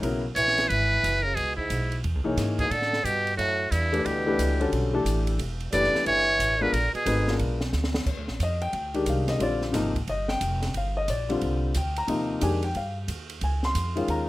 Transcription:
0.02 upright bass B1, grand piano C#3 F#3 B3 E4 A#4, ride
0.35 upright bass A#1, trombone E3, muted trumpet C#5, hi-hat pedal, ride
0.48 snare
0.58 snare, ride
0.68 upright bass G#1, trombone E3, muted trumpet B4, ride
1.03 upright bass F#1, hi-hat pedal, ride
1.23 trombone C#3, muted trumpet A#4
1.35 upright bass C#2, trombone B2, muted trumpet G#4, ride
1.56 trombone G#2, muted trumpet E4, kick
1.70 upright bass B1, hi-hat pedal, ride
1.92 ride
2.04 upright bass E2, ride
2.15 upright bass C#2
2.24 upright bass B1, grand piano E3 A#3 D#4 G#4 C#5
2.37 upright bass G#2, snare, hi-hat pedal, ride
2.59 trombone B2, muted trumpet G#4, kick, ride
2.71 upright bass A2, trombone D3, muted trumpet A4, ride
2.82 snare
2.93 snare
3.03 upright bass G2, trombone B2, muted trumpet G4, hi-hat pedal, ride
3.27 ride
3.36 upright bass F#2, trombone A2, muted trumpet F#4, ride
3.71 upright bass E2, trombone G2, muted trumpet E4, hi-hat pedal, ride
3.92 grand piano E3 A3 D4 G4 B4, ride
4.03 upright bass D2, trombone B2, muted trumpet G4, ride
4.27 grand piano E3 A3 D4 G4 B4
4.38 upright bass C#2, hi-hat pedal, ride
4.60 grand piano D3 G3 C#4 F#4 A4, ride
4.72 upright bass B1, ride
4.93 grand piano E3 A3 D4 G4 A4
5.05 upright bass A1, hi-hat pedal, ride
5.27 ride
5.38 upright bass E1, ride
5.60 ride
5.72 upright bass F#1, grand piano E3 A3 D4 G4 B4, trombone G3, muted trumpet D5, hi-hat pedal, ride
5.84 snare
5.94 muted upright bass stroke, snare
6.06 upright bass G1, trombone E3, muted trumpet C#5, ride
6.39 upright bass A1, hi-hat pedal, ride
6.60 trombone D3, grand piano G#3 B3 D4 F4 A#4, muted trumpet B4
6.72 upright bass A#1, trombone D3, muted trumpet A#4, ride
6.93 trombone B2, muted trumpet G#4, muted upright bass stroke, ride
7.06 upright bass G#1, grand piano A3 C4 D#4 F#4 B4, hi-hat pedal, ride
7.27 grand piano G#3 B3 D4 F4 A#4, snare
7.39 upright bass B1, ride
7.61 snare
7.73 upright bass D2, snare, hi-hat pedal
7.84 snare
7.94 snare
8.06 upright bass D#2, kick, crash
8.17 upright bass D2
8.28 upright bass A#1, snare
8.39 upright bass F2, grand piano D#5, hi-hat pedal, ride
8.61 grand piano G5, ride
8.73 upright bass D2, ride
8.94 grand piano D#3 G#3 D4 G4, ride
9.06 upright bass C2, grand piano F5, hi-hat pedal, ride
9.28 grand piano D#5, snare, ride
9.39 upright bass A#1, grand piano D3 G3 C4 F4 D5, ride
9.62 snare
9.73 upright bass G#1, grand piano C3 F3 A#3 D#4, snare, hi-hat pedal, ride
9.95 kick, ride
10.07 upright bass G1, grand piano D#5, ride
10.28 grand piano G5, snare
10.41 upright bass F1, hi-hat pedal, ride
10.62 snare, ride
10.74 upright bass G1, grand piano F5, ride
10.97 grand piano D#5
11.08 upright bass A#1, grand piano D5, hi-hat pedal, ride
11.29 grand piano D3 G3 C4 F4, ride
11.41 upright bass C2, ride
11.74 upright bass D2, grand piano G5, hi-hat pedal, ride
11.96 grand piano A#5, ride
12.07 upright bass D#2, grand piano C3 F3 A#3 D#4, ride
12.41 upright bass F2, grand piano D#3 G#3 D4 G4 G#5, hi-hat pedal, ride
12.63 grand piano G5, ride
12.75 upright bass G2, grand piano F5, ride
13.08 upright bass D#2, hi-hat pedal, ride
13.30 ride
13.41 upright bass C#2, grand piano G#5, ride
13.63 grand piano C6, snare
13.75 upright bass F2, hi-hat pedal, ride
13.95 grand piano D#3 G#3 C#4 F4, ride
14.08 upright bass D#2, grand piano A#5, ride

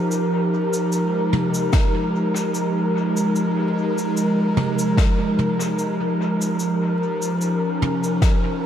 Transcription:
Already playing: analog synth pad F3 C#4 D#4 G4, synth texture A#4
0.11 cabasa
0.73 cabasa
0.91 analog synth pad G#3, cabasa
1.33 mid tom
1.54 cabasa
1.73 kick, snare, cabasa
2.36 cabasa
2.54 cabasa
3.17 cabasa
3.36 cabasa
3.98 cabasa
4.17 cabasa
4.57 mid tom
4.79 cabasa
4.97 kick, snare, cabasa
5.38 mid tom
5.61 cabasa
5.79 cabasa
6.42 cabasa
6.59 analog synth pad F3, cabasa
7.22 cabasa
7.30 analog synth pad C#4
7.41 cabasa
7.82 mid tom
8.04 cabasa
8.22 kick, snare, cabasa

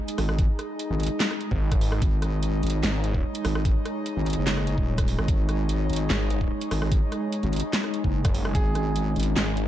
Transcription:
Already playing: analog synth pad G#3 D#4, supersaw synth G#3 D#4 G#4
0.08 closed hi-hat
0.18 wobble bass G#1, cross-stick, open hi-hat
0.29 cross-stick
0.39 kick, closed hi-hat
0.59 cross-stick, closed hi-hat
0.79 closed hi-hat
0.90 wobble bass G#1
1.00 closed hi-hat
1.03 closed hi-hat
1.07 closed hi-hat
1.20 snare, clap, closed hi-hat
1.31 cross-stick
1.41 closed hi-hat
1.51 detuned saw bass G#1, kick
1.72 kick, cross-stick, closed hi-hat
1.81 open hi-hat
1.92 cross-stick
2.02 wobble bass G#1, supersaw synth C#5, kick, closed hi-hat
2.22 cross-stick, closed hi-hat
2.43 closed hi-hat
2.63 wobble bass G#1, closed hi-hat
2.67 closed hi-hat
2.70 closed hi-hat
2.83 detuned saw bass G#1, snare, clap, closed hi-hat
3.04 closed hi-hat
3.14 kick
3.35 closed hi-hat
3.45 wobble bass G#1, cross-stick, open hi-hat
3.55 cross-stick
3.65 kick, closed hi-hat
3.85 cross-stick, closed hi-hat
4.06 closed hi-hat
4.17 wobble bass G#1
4.26 closed hi-hat
4.30 closed hi-hat
4.33 wobble bass F#1, closed hi-hat
4.47 snare, clap, closed hi-hat
4.57 cross-stick
4.67 closed hi-hat
4.78 wobble bass D#1, kick
4.98 kick, cross-stick, closed hi-hat
5.08 open hi-hat
5.19 wobble bass G#1, cross-stick
5.28 wobble bass G#1, kick, closed hi-hat
5.49 cross-stick, closed hi-hat
5.69 closed hi-hat
5.90 wobble bass G#1, closed hi-hat
5.93 closed hi-hat
5.96 closed hi-hat
6.10 detuned saw bass G#1, snare, clap, closed hi-hat
6.30 closed hi-hat
6.41 kick
6.61 closed hi-hat
6.71 wobble bass G#1, cross-stick, open hi-hat
6.82 cross-stick
6.92 kick, closed hi-hat
7.12 cross-stick, closed hi-hat
7.32 closed hi-hat
7.43 wobble bass G#1, closed hi-hat
7.53 closed hi-hat
7.56 closed hi-hat
7.60 closed hi-hat
7.73 snare, clap, closed hi-hat
7.84 cross-stick
7.94 closed hi-hat
8.04 wobble bass F#1, kick
8.25 detuned saw bass F#1, kick, cross-stick, closed hi-hat
8.34 open hi-hat
8.45 cross-stick
8.55 wobble bass G#1, supersaw synth C#4 G#4, grand piano G#4, kick, closed hi-hat
8.75 cross-stick, closed hi-hat
8.96 closed hi-hat
9.16 wobble bass G#1, closed hi-hat
9.20 closed hi-hat
9.23 closed hi-hat
9.36 detuned saw bass G#1, snare, clap, closed hi-hat
9.57 closed hi-hat

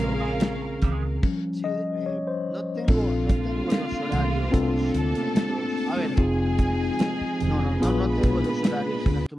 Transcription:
Already playing: fingered electric bass A#1, tine electric piano C#3 G#3 C4 A#4, string machine C#3 G#3 A#3 F4, string section C#4 A#4 F5
0.00 muted clean electric guitar stroke, closed hi-hat, muted conga
0.14 tine electric piano G#4
0.20 clean electric guitar G#3 C#4 F4 G#4
0.40 muted clean electric guitar stroke, snare, closed hi-hat, high conga
0.62 muted clean electric guitar stroke
0.82 fingered electric bass C#2, clean electric guitar G#3 C#4 F4 G#4, kick, closed hi-hat, low conga
1.03 muted clean electric guitar stroke
1.23 tine electric piano F3 G3 C#4, kick, crash
1.64 tine electric piano D#5
2.06 tine electric piano C#5
2.27 tine electric piano C5
2.88 fingered electric bass A#1, string machine C3 A3 A#3 D4, tine electric piano C4 D4 F4 A4, string section F4 F5, kick, crash, muted conga
3.29 kick, closed hi-hat, muted conga
3.70 snare, closed hi-hat, high conga
3.92 muted fingered electric bass stroke
4.12 fingered electric bass C2, closed hi-hat, low conga
4.52 fingered electric bass C2, tine electric piano C4 D4 F4 A4, kick, closed hi-hat
4.94 fingered electric bass D2, string section A4 A5, closed hi-hat, muted conga
5.15 closed hi-hat
5.35 snare, closed hi-hat, high conga
5.77 open hi-hat
5.96 high conga
6.17 fingered electric bass F1, string machine F3 G#3 D#4, tine electric piano C4 D#4 F4 G#4, string section G#4 G#5, kick, closed hi-hat, muted conga
6.59 kick, closed hi-hat, muted conga
6.99 snare, closed hi-hat, high conga
7.21 muted fingered electric bass stroke
7.40 fingered electric bass F1, closed hi-hat, low conga
7.80 fingered electric bass A#1, string machine A#2 B3 D4, tine electric piano B3 D4 F4 G#4, string section B4 B5, closed hi-hat
8.23 fingered electric bass B1, kick, snare, closed hi-hat, muted conga
8.44 closed hi-hat
8.64 snare, closed hi-hat, high conga
9.06 fingered electric bass D2, kick, open hi-hat

